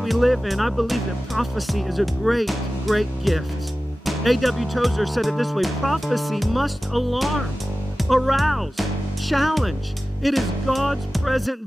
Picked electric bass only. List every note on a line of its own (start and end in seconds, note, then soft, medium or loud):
0.11 0.43 C2 medium
0.50 0.83 C2 medium
0.90 1.22 C2 medium
1.29 1.62 C2 medium
1.69 2.34 C2 medium
2.47 3.28 C2 medium
3.28 3.92 D2 medium
4.06 4.38 D2 medium
4.45 4.78 D2 medium
4.84 5.17 D2 medium
5.24 5.56 D3 medium
5.63 5.96 D2 medium
6.03 6.35 D3 medium
6.42 6.75 G1 medium
6.82 7.14 G1 medium
7.21 7.53 G1 medium
7.60 7.93 G1 medium
8.00 8.65 G1 medium
8.80 9.45 G1 medium
9.58 10.23 G1 medium
10.38 10.70 G1 medium
10.77 11.09 G1 medium
11.15 11.46 G1 medium